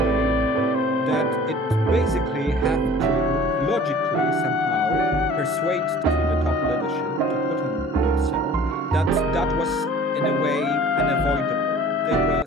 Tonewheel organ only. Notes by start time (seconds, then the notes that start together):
Already playing: C3 C4 G5
3.01 D3 G3 F#5
6.05 C#3 F#3 F5
9.09 D#3 G#3 G5
12.12 G3 D4 F#5